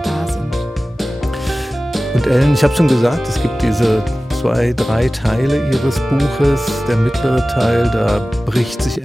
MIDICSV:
0, 0, Header, 1, 7, 480
1, 0, Start_track
1, 0, Key_signature, -2, "major"
1, 0, Tempo, 472441
1, 1496, Time_signature, 4, 2, 24, 8
1, 9103, End_track
2, 0, Start_track
2, 0, Title_t, "Alto saxophone"
2, 0, Program_c, 0, 65
2, 0, Note_on_c, 0, 65, 82
2, 534, Note_off_c, 0, 65, 0
2, 1508, Note_on_c, 0, 67, 93
2, 1725, Note_off_c, 0, 67, 0
2, 1756, Note_on_c, 0, 65, 87
2, 1995, Note_on_c, 0, 74, 97
2, 2010, Note_off_c, 0, 65, 0
2, 2225, Note_off_c, 0, 74, 0
2, 2239, Note_on_c, 0, 70, 88
2, 2452, Note_off_c, 0, 70, 0
2, 2472, Note_on_c, 0, 69, 89
2, 3144, Note_off_c, 0, 69, 0
2, 3210, Note_on_c, 0, 67, 76
2, 3436, Note_on_c, 0, 65, 79
2, 3452, Note_off_c, 0, 67, 0
2, 4386, Note_off_c, 0, 65, 0
2, 5579, Note_on_c, 0, 74, 76
2, 5816, Note_on_c, 0, 70, 81
2, 5831, Note_off_c, 0, 74, 0
2, 6040, Note_off_c, 0, 70, 0
2, 6046, Note_on_c, 0, 69, 79
2, 6285, Note_on_c, 0, 67, 76
2, 6300, Note_off_c, 0, 69, 0
2, 6520, Note_on_c, 0, 69, 86
2, 6536, Note_off_c, 0, 67, 0
2, 7018, Note_on_c, 0, 70, 79
2, 7033, Note_off_c, 0, 69, 0
2, 7245, Note_off_c, 0, 70, 0
2, 7251, Note_on_c, 0, 77, 98
2, 8653, Note_off_c, 0, 77, 0
2, 9103, End_track
3, 0, Start_track
3, 0, Title_t, "Horn section"
3, 0, Program_c, 1, 61
3, 0, Note_on_c, 1, 58, 76
3, 0, Note_on_c, 1, 65, 75
3, 0, Note_on_c, 1, 74, 83
3, 972, Note_off_c, 1, 65, 0
3, 972, Note_off_c, 1, 74, 0
3, 973, Note_off_c, 1, 58, 0
3, 2211, Note_on_c, 1, 63, 79
3, 2212, Note_on_c, 1, 72, 86
3, 2217, Note_on_c, 1, 55, 82
3, 4813, Note_off_c, 1, 63, 0
3, 4814, Note_off_c, 1, 72, 0
3, 4816, Note_off_c, 1, 55, 0
3, 5344, Note_on_c, 1, 65, 77
3, 5344, Note_on_c, 1, 74, 87
3, 5347, Note_on_c, 1, 58, 79
3, 8660, Note_off_c, 1, 65, 0
3, 8660, Note_off_c, 1, 74, 0
3, 8661, Note_off_c, 1, 58, 0
3, 8924, Note_on_c, 1, 60, 74
3, 8927, Note_on_c, 1, 75, 85
3, 8930, Note_on_c, 1, 67, 81
3, 9103, Note_off_c, 1, 60, 0
3, 9103, Note_off_c, 1, 67, 0
3, 9103, Note_off_c, 1, 75, 0
3, 9103, End_track
4, 0, Start_track
4, 0, Title_t, "Upright piano"
4, 0, Program_c, 2, 0
4, 40, Note_on_c, 2, 62, 67
4, 44, Note_on_c, 2, 65, 59
4, 54, Note_on_c, 2, 70, 64
4, 61, Note_on_c, 2, 74, 72
4, 365, Note_off_c, 2, 62, 0
4, 367, Note_off_c, 2, 65, 0
4, 372, Note_off_c, 2, 70, 0
4, 376, Note_off_c, 2, 74, 0
4, 509, Note_on_c, 2, 62, 81
4, 517, Note_on_c, 2, 65, 70
4, 522, Note_on_c, 2, 70, 75
4, 530, Note_on_c, 2, 72, 86
4, 840, Note_off_c, 2, 62, 0
4, 843, Note_off_c, 2, 65, 0
4, 846, Note_off_c, 2, 70, 0
4, 850, Note_off_c, 2, 72, 0
4, 995, Note_on_c, 2, 62, 79
4, 1006, Note_on_c, 2, 65, 78
4, 1008, Note_on_c, 2, 70, 72
4, 1018, Note_on_c, 2, 72, 86
4, 1230, Note_on_c, 2, 60, 83
4, 1233, Note_on_c, 2, 63, 70
4, 1234, Note_off_c, 2, 70, 0
4, 1246, Note_off_c, 2, 62, 0
4, 1246, Note_on_c, 2, 67, 72
4, 1249, Note_on_c, 2, 70, 72
4, 1251, Note_off_c, 2, 65, 0
4, 1257, Note_off_c, 2, 72, 0
4, 1303, Note_on_c, 2, 72, 83
4, 1310, Note_off_c, 2, 70, 0
4, 1819, Note_off_c, 2, 60, 0
4, 1820, Note_off_c, 2, 63, 0
4, 1827, Note_off_c, 2, 67, 0
4, 1856, Note_off_c, 2, 72, 0
4, 1963, Note_on_c, 2, 60, 64
4, 1967, Note_on_c, 2, 63, 62
4, 1974, Note_on_c, 2, 67, 61
4, 1976, Note_on_c, 2, 69, 73
4, 2287, Note_off_c, 2, 60, 0
4, 2289, Note_off_c, 2, 63, 0
4, 2293, Note_off_c, 2, 67, 0
4, 2293, Note_off_c, 2, 69, 0
4, 2440, Note_on_c, 2, 60, 69
4, 2444, Note_on_c, 2, 63, 61
4, 2453, Note_on_c, 2, 67, 66
4, 2459, Note_on_c, 2, 72, 74
4, 2766, Note_off_c, 2, 60, 0
4, 2767, Note_off_c, 2, 63, 0
4, 2772, Note_off_c, 2, 67, 0
4, 2775, Note_off_c, 2, 72, 0
4, 2930, Note_on_c, 2, 60, 72
4, 2933, Note_on_c, 2, 63, 61
4, 2939, Note_on_c, 2, 67, 64
4, 2946, Note_on_c, 2, 69, 76
4, 3251, Note_off_c, 2, 60, 0
4, 3252, Note_off_c, 2, 63, 0
4, 3255, Note_off_c, 2, 67, 0
4, 3258, Note_off_c, 2, 69, 0
4, 3401, Note_on_c, 2, 60, 60
4, 3404, Note_on_c, 2, 63, 54
4, 3409, Note_on_c, 2, 67, 54
4, 3422, Note_on_c, 2, 70, 69
4, 3726, Note_off_c, 2, 60, 0
4, 3728, Note_off_c, 2, 63, 0
4, 3730, Note_off_c, 2, 67, 0
4, 3736, Note_off_c, 2, 70, 0
4, 3881, Note_on_c, 2, 60, 64
4, 3888, Note_on_c, 2, 63, 59
4, 3894, Note_on_c, 2, 67, 61
4, 3900, Note_on_c, 2, 72, 69
4, 4206, Note_off_c, 2, 60, 0
4, 4210, Note_off_c, 2, 63, 0
4, 4213, Note_off_c, 2, 67, 0
4, 4215, Note_off_c, 2, 72, 0
4, 4373, Note_on_c, 2, 60, 77
4, 4376, Note_on_c, 2, 63, 73
4, 4380, Note_on_c, 2, 67, 70
4, 4392, Note_on_c, 2, 72, 84
4, 4692, Note_off_c, 2, 60, 0
4, 4693, Note_off_c, 2, 63, 0
4, 4695, Note_off_c, 2, 67, 0
4, 4702, Note_off_c, 2, 72, 0
4, 4853, Note_on_c, 2, 60, 82
4, 4858, Note_on_c, 2, 63, 73
4, 4870, Note_on_c, 2, 67, 72
4, 4871, Note_on_c, 2, 72, 91
4, 5172, Note_off_c, 2, 60, 0
4, 5174, Note_off_c, 2, 63, 0
4, 5180, Note_off_c, 2, 67, 0
4, 5181, Note_off_c, 2, 72, 0
4, 5332, Note_on_c, 2, 58, 73
4, 5339, Note_on_c, 2, 62, 62
4, 5348, Note_on_c, 2, 65, 71
4, 5351, Note_on_c, 2, 70, 80
4, 5651, Note_off_c, 2, 58, 0
4, 5655, Note_off_c, 2, 62, 0
4, 5660, Note_off_c, 2, 65, 0
4, 5661, Note_off_c, 2, 70, 0
4, 5824, Note_on_c, 2, 58, 68
4, 5829, Note_on_c, 2, 62, 62
4, 5836, Note_on_c, 2, 65, 59
4, 5842, Note_on_c, 2, 70, 77
4, 6138, Note_off_c, 2, 58, 0
4, 6140, Note_off_c, 2, 62, 0
4, 6143, Note_off_c, 2, 65, 0
4, 6146, Note_off_c, 2, 70, 0
4, 6296, Note_on_c, 2, 58, 65
4, 6310, Note_on_c, 2, 62, 59
4, 6313, Note_on_c, 2, 65, 56
4, 6321, Note_on_c, 2, 70, 73
4, 6614, Note_off_c, 2, 58, 0
4, 6620, Note_off_c, 2, 62, 0
4, 6622, Note_off_c, 2, 65, 0
4, 6626, Note_off_c, 2, 70, 0
4, 6775, Note_on_c, 2, 58, 66
4, 6780, Note_on_c, 2, 62, 62
4, 6782, Note_on_c, 2, 65, 61
4, 6792, Note_on_c, 2, 70, 77
4, 7093, Note_off_c, 2, 58, 0
4, 7095, Note_off_c, 2, 62, 0
4, 7096, Note_off_c, 2, 65, 0
4, 7101, Note_off_c, 2, 70, 0
4, 7256, Note_on_c, 2, 58, 59
4, 7264, Note_on_c, 2, 62, 53
4, 7272, Note_on_c, 2, 65, 54
4, 7274, Note_on_c, 2, 72, 65
4, 7573, Note_off_c, 2, 58, 0
4, 7578, Note_off_c, 2, 62, 0
4, 7581, Note_off_c, 2, 65, 0
4, 7582, Note_off_c, 2, 72, 0
4, 7728, Note_on_c, 2, 58, 66
4, 7736, Note_on_c, 2, 62, 64
4, 7747, Note_on_c, 2, 65, 61
4, 7750, Note_on_c, 2, 70, 75
4, 8049, Note_off_c, 2, 58, 0
4, 8054, Note_off_c, 2, 62, 0
4, 8059, Note_off_c, 2, 65, 0
4, 8060, Note_off_c, 2, 70, 0
4, 8201, Note_on_c, 2, 58, 82
4, 8206, Note_on_c, 2, 62, 70
4, 8212, Note_on_c, 2, 65, 74
4, 8220, Note_on_c, 2, 70, 87
4, 8526, Note_off_c, 2, 58, 0
4, 8529, Note_off_c, 2, 62, 0
4, 8531, Note_off_c, 2, 65, 0
4, 8535, Note_off_c, 2, 70, 0
4, 8682, Note_on_c, 2, 58, 87
4, 8686, Note_on_c, 2, 62, 75
4, 8696, Note_on_c, 2, 65, 79
4, 8702, Note_on_c, 2, 70, 91
4, 8928, Note_on_c, 2, 55, 74
4, 8929, Note_on_c, 2, 60, 67
4, 8930, Note_off_c, 2, 58, 0
4, 8931, Note_off_c, 2, 62, 0
4, 8937, Note_off_c, 2, 65, 0
4, 8939, Note_off_c, 2, 70, 0
4, 8940, Note_on_c, 2, 63, 66
4, 8948, Note_on_c, 2, 67, 82
4, 9103, Note_off_c, 2, 55, 0
4, 9103, Note_off_c, 2, 60, 0
4, 9103, Note_off_c, 2, 63, 0
4, 9103, Note_off_c, 2, 67, 0
4, 9103, End_track
5, 0, Start_track
5, 0, Title_t, "Fingered electric bass"
5, 0, Program_c, 3, 33
5, 51, Note_on_c, 3, 41, 72
5, 330, Note_off_c, 3, 41, 0
5, 409, Note_on_c, 3, 46, 73
5, 689, Note_off_c, 3, 46, 0
5, 779, Note_on_c, 3, 34, 79
5, 963, Note_off_c, 3, 34, 0
5, 1014, Note_on_c, 3, 34, 85
5, 1200, Note_off_c, 3, 34, 0
5, 1254, Note_on_c, 3, 36, 86
5, 1625, Note_off_c, 3, 36, 0
5, 1733, Note_on_c, 3, 36, 80
5, 1919, Note_off_c, 3, 36, 0
5, 1976, Note_on_c, 3, 31, 80
5, 2161, Note_off_c, 3, 31, 0
5, 2214, Note_on_c, 3, 48, 86
5, 2584, Note_off_c, 3, 48, 0
5, 2702, Note_on_c, 3, 36, 80
5, 2885, Note_off_c, 3, 36, 0
5, 2930, Note_on_c, 3, 48, 84
5, 3117, Note_off_c, 3, 48, 0
5, 3176, Note_on_c, 3, 31, 69
5, 3361, Note_off_c, 3, 31, 0
5, 3414, Note_on_c, 3, 36, 96
5, 3600, Note_off_c, 3, 36, 0
5, 3657, Note_on_c, 3, 39, 73
5, 3842, Note_off_c, 3, 39, 0
5, 3892, Note_on_c, 3, 31, 78
5, 4079, Note_off_c, 3, 31, 0
5, 4132, Note_on_c, 3, 48, 79
5, 4504, Note_off_c, 3, 48, 0
5, 4611, Note_on_c, 3, 36, 74
5, 4890, Note_off_c, 3, 36, 0
5, 4982, Note_on_c, 3, 39, 89
5, 5072, Note_off_c, 3, 39, 0
5, 5099, Note_on_c, 3, 33, 68
5, 5283, Note_off_c, 3, 33, 0
5, 5339, Note_on_c, 3, 34, 96
5, 5523, Note_off_c, 3, 34, 0
5, 5579, Note_on_c, 3, 38, 75
5, 5763, Note_off_c, 3, 38, 0
5, 5823, Note_on_c, 3, 41, 82
5, 6005, Note_off_c, 3, 41, 0
5, 6059, Note_on_c, 3, 46, 85
5, 6427, Note_off_c, 3, 46, 0
5, 6540, Note_on_c, 3, 34, 75
5, 6723, Note_off_c, 3, 34, 0
5, 6781, Note_on_c, 3, 31, 81
5, 6964, Note_off_c, 3, 31, 0
5, 7019, Note_on_c, 3, 33, 68
5, 7203, Note_off_c, 3, 33, 0
5, 7259, Note_on_c, 3, 34, 95
5, 7443, Note_off_c, 3, 34, 0
5, 7494, Note_on_c, 3, 38, 82
5, 7680, Note_off_c, 3, 38, 0
5, 7736, Note_on_c, 3, 41, 82
5, 7921, Note_off_c, 3, 41, 0
5, 7970, Note_on_c, 3, 46, 82
5, 8342, Note_off_c, 3, 46, 0
5, 8457, Note_on_c, 3, 34, 84
5, 8642, Note_off_c, 3, 34, 0
5, 8937, Note_on_c, 3, 36, 86
5, 9103, Note_off_c, 3, 36, 0
5, 9103, End_track
6, 0, Start_track
6, 0, Title_t, "Muted fingered electric bass strokes"
6, 8810, Note_on_c, 9, 29, 45
6, 8912, Note_off_c, 9, 29, 0
6, 9103, End_track
7, 0, Start_track
7, 0, Title_t, "Drums"
7, 41, Note_on_c, 9, 42, 70
7, 48, Note_on_c, 9, 54, 78
7, 54, Note_on_c, 9, 38, 100
7, 143, Note_off_c, 9, 42, 0
7, 149, Note_off_c, 9, 54, 0
7, 155, Note_off_c, 9, 38, 0
7, 292, Note_on_c, 9, 36, 83
7, 295, Note_on_c, 9, 42, 64
7, 394, Note_off_c, 9, 36, 0
7, 397, Note_off_c, 9, 42, 0
7, 532, Note_on_c, 9, 42, 71
7, 535, Note_on_c, 9, 36, 76
7, 536, Note_on_c, 9, 54, 69
7, 634, Note_off_c, 9, 42, 0
7, 637, Note_off_c, 9, 36, 0
7, 638, Note_off_c, 9, 54, 0
7, 774, Note_on_c, 9, 42, 61
7, 776, Note_on_c, 9, 36, 71
7, 876, Note_off_c, 9, 42, 0
7, 878, Note_off_c, 9, 36, 0
7, 1007, Note_on_c, 9, 42, 84
7, 1011, Note_on_c, 9, 38, 100
7, 1014, Note_on_c, 9, 54, 100
7, 1109, Note_off_c, 9, 42, 0
7, 1113, Note_off_c, 9, 38, 0
7, 1116, Note_off_c, 9, 54, 0
7, 1248, Note_on_c, 9, 42, 68
7, 1253, Note_on_c, 9, 36, 83
7, 1350, Note_off_c, 9, 42, 0
7, 1354, Note_off_c, 9, 36, 0
7, 1489, Note_on_c, 9, 42, 80
7, 1489, Note_on_c, 9, 54, 67
7, 1493, Note_on_c, 9, 36, 93
7, 1590, Note_off_c, 9, 54, 0
7, 1591, Note_off_c, 9, 42, 0
7, 1594, Note_off_c, 9, 36, 0
7, 1736, Note_on_c, 9, 42, 64
7, 1837, Note_off_c, 9, 42, 0
7, 1963, Note_on_c, 9, 54, 76
7, 1965, Note_on_c, 9, 42, 76
7, 1977, Note_on_c, 9, 38, 96
7, 2064, Note_off_c, 9, 54, 0
7, 2066, Note_off_c, 9, 42, 0
7, 2079, Note_off_c, 9, 38, 0
7, 2214, Note_on_c, 9, 36, 81
7, 2221, Note_on_c, 9, 42, 67
7, 2316, Note_off_c, 9, 36, 0
7, 2323, Note_off_c, 9, 42, 0
7, 2343, Note_on_c, 9, 38, 34
7, 2444, Note_off_c, 9, 38, 0
7, 2448, Note_on_c, 9, 54, 69
7, 2449, Note_on_c, 9, 42, 77
7, 2454, Note_on_c, 9, 36, 73
7, 2549, Note_off_c, 9, 54, 0
7, 2551, Note_off_c, 9, 42, 0
7, 2556, Note_off_c, 9, 36, 0
7, 2699, Note_on_c, 9, 36, 66
7, 2702, Note_on_c, 9, 42, 58
7, 2800, Note_off_c, 9, 36, 0
7, 2804, Note_off_c, 9, 42, 0
7, 2930, Note_on_c, 9, 54, 100
7, 2936, Note_on_c, 9, 42, 91
7, 2941, Note_on_c, 9, 38, 96
7, 3031, Note_off_c, 9, 54, 0
7, 3038, Note_off_c, 9, 42, 0
7, 3042, Note_off_c, 9, 38, 0
7, 3171, Note_on_c, 9, 42, 65
7, 3273, Note_off_c, 9, 42, 0
7, 3410, Note_on_c, 9, 54, 68
7, 3411, Note_on_c, 9, 42, 78
7, 3413, Note_on_c, 9, 36, 88
7, 3511, Note_off_c, 9, 54, 0
7, 3512, Note_off_c, 9, 42, 0
7, 3515, Note_off_c, 9, 36, 0
7, 3654, Note_on_c, 9, 36, 73
7, 3659, Note_on_c, 9, 42, 64
7, 3756, Note_off_c, 9, 36, 0
7, 3760, Note_off_c, 9, 42, 0
7, 3882, Note_on_c, 9, 42, 71
7, 3886, Note_on_c, 9, 54, 72
7, 3895, Note_on_c, 9, 38, 101
7, 3984, Note_off_c, 9, 42, 0
7, 3987, Note_off_c, 9, 54, 0
7, 3996, Note_off_c, 9, 38, 0
7, 4133, Note_on_c, 9, 36, 78
7, 4134, Note_on_c, 9, 42, 64
7, 4234, Note_off_c, 9, 36, 0
7, 4236, Note_off_c, 9, 42, 0
7, 4370, Note_on_c, 9, 42, 75
7, 4375, Note_on_c, 9, 36, 72
7, 4376, Note_on_c, 9, 54, 67
7, 4471, Note_off_c, 9, 42, 0
7, 4477, Note_off_c, 9, 36, 0
7, 4478, Note_off_c, 9, 54, 0
7, 4619, Note_on_c, 9, 42, 58
7, 4721, Note_off_c, 9, 42, 0
7, 4852, Note_on_c, 9, 42, 78
7, 4857, Note_on_c, 9, 38, 94
7, 4860, Note_on_c, 9, 54, 96
7, 4954, Note_off_c, 9, 42, 0
7, 4958, Note_off_c, 9, 38, 0
7, 4962, Note_off_c, 9, 54, 0
7, 5097, Note_on_c, 9, 36, 80
7, 5097, Note_on_c, 9, 42, 67
7, 5198, Note_off_c, 9, 36, 0
7, 5198, Note_off_c, 9, 42, 0
7, 5338, Note_on_c, 9, 36, 95
7, 5341, Note_on_c, 9, 54, 71
7, 5343, Note_on_c, 9, 42, 75
7, 5439, Note_off_c, 9, 36, 0
7, 5443, Note_off_c, 9, 54, 0
7, 5444, Note_off_c, 9, 42, 0
7, 5581, Note_on_c, 9, 42, 66
7, 5682, Note_off_c, 9, 42, 0
7, 5811, Note_on_c, 9, 42, 74
7, 5816, Note_on_c, 9, 54, 77
7, 5824, Note_on_c, 9, 38, 93
7, 5913, Note_off_c, 9, 42, 0
7, 5918, Note_off_c, 9, 54, 0
7, 5925, Note_off_c, 9, 38, 0
7, 6058, Note_on_c, 9, 36, 84
7, 6067, Note_on_c, 9, 42, 62
7, 6159, Note_off_c, 9, 36, 0
7, 6168, Note_off_c, 9, 42, 0
7, 6296, Note_on_c, 9, 54, 72
7, 6300, Note_on_c, 9, 36, 79
7, 6300, Note_on_c, 9, 42, 73
7, 6398, Note_off_c, 9, 54, 0
7, 6401, Note_off_c, 9, 42, 0
7, 6402, Note_off_c, 9, 36, 0
7, 6541, Note_on_c, 9, 36, 68
7, 6544, Note_on_c, 9, 42, 59
7, 6643, Note_off_c, 9, 36, 0
7, 6646, Note_off_c, 9, 42, 0
7, 6776, Note_on_c, 9, 54, 107
7, 6778, Note_on_c, 9, 42, 83
7, 6783, Note_on_c, 9, 38, 97
7, 6877, Note_off_c, 9, 54, 0
7, 6880, Note_off_c, 9, 42, 0
7, 6884, Note_off_c, 9, 38, 0
7, 7011, Note_on_c, 9, 42, 71
7, 7113, Note_off_c, 9, 42, 0
7, 7254, Note_on_c, 9, 54, 70
7, 7256, Note_on_c, 9, 36, 89
7, 7256, Note_on_c, 9, 42, 82
7, 7356, Note_off_c, 9, 54, 0
7, 7357, Note_off_c, 9, 36, 0
7, 7357, Note_off_c, 9, 42, 0
7, 7493, Note_on_c, 9, 36, 83
7, 7494, Note_on_c, 9, 42, 65
7, 7594, Note_off_c, 9, 36, 0
7, 7595, Note_off_c, 9, 42, 0
7, 7721, Note_on_c, 9, 42, 71
7, 7726, Note_on_c, 9, 54, 74
7, 7734, Note_on_c, 9, 38, 95
7, 7823, Note_off_c, 9, 42, 0
7, 7828, Note_off_c, 9, 54, 0
7, 7835, Note_off_c, 9, 38, 0
7, 7972, Note_on_c, 9, 36, 88
7, 7977, Note_on_c, 9, 42, 63
7, 8073, Note_off_c, 9, 36, 0
7, 8079, Note_off_c, 9, 42, 0
7, 8209, Note_on_c, 9, 54, 69
7, 8214, Note_on_c, 9, 36, 83
7, 8214, Note_on_c, 9, 42, 80
7, 8311, Note_off_c, 9, 54, 0
7, 8315, Note_off_c, 9, 42, 0
7, 8316, Note_off_c, 9, 36, 0
7, 8457, Note_on_c, 9, 36, 67
7, 8464, Note_on_c, 9, 42, 57
7, 8558, Note_off_c, 9, 36, 0
7, 8565, Note_off_c, 9, 42, 0
7, 8689, Note_on_c, 9, 42, 90
7, 8690, Note_on_c, 9, 54, 105
7, 8694, Note_on_c, 9, 38, 100
7, 8791, Note_off_c, 9, 42, 0
7, 8792, Note_off_c, 9, 54, 0
7, 8795, Note_off_c, 9, 38, 0
7, 8932, Note_on_c, 9, 42, 68
7, 8934, Note_on_c, 9, 36, 83
7, 9033, Note_off_c, 9, 42, 0
7, 9036, Note_off_c, 9, 36, 0
7, 9103, End_track
0, 0, End_of_file